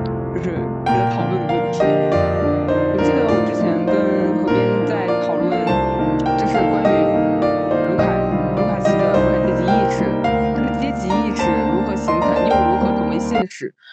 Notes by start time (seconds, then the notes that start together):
Already playing: F1 C2 F2 C3 A3 F4 C5 D5 A5 C6 D6
0.56 C3 A3 F4
0.86 A#2 A#4 G5
1.19 D3 F3 D4
1.49 A#4 F5
1.80 D3 F3 D4 G4 D#5
2.12 F2 F4 D5
2.42 D3 F3 D4
2.68 D#4 C5
2.98 D3 F3 D4 A#4
3.28 A2 F4 D5
3.61 F3 D#4
3.87 D#4 C5
4.20 F3 D#4
4.47 A#2 D4 A#4
4.81 F3 A#3 D4
5.08 F4 D5
5.39 F3 A#3 D4
5.52 A4 F5
5.67 C2 C5 A5
5.98 D#3 A#3 D#4
6.26 A#4 G5
6.54 D#3 A#3 D#4 A4 F5
6.85 G2 G4 D#5
7.15 D#3 A#3 D#4
7.42 F4 D5
7.71 D#3 A#3 D#4 C5
7.98 B1 G4 D#5
8.31 D3 G3 F4
8.57 F4 D5
8.85 D3 G3 F4 G4 D#5
8.99 F4 D5
9.14 C2 D#4 C5
9.44 G3 A#3 D#4
9.68 A#4 G5
9.98 G3 A#3 D#4
10.24 D2 A#4 F5
10.54 A#3 D4
11.10 A#3 D4 D5 A#5
11.39 D2 C5 A5
11.69 A#3 D4
12.08 D#5 C6
12.22 A#3 D4 D5 A#5
12.36 C5 A5
12.51 D#2 A#4 G5
12.81 G3 A#3 C4
13.35 G3 A#3 C4 A4 F5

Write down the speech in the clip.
就是值得讨论的问题。我记得我之前跟河边在讨论，就是关于卢卡卢卡奇的无产阶级意识。这个阶级意识如何形成，又如何成为现实？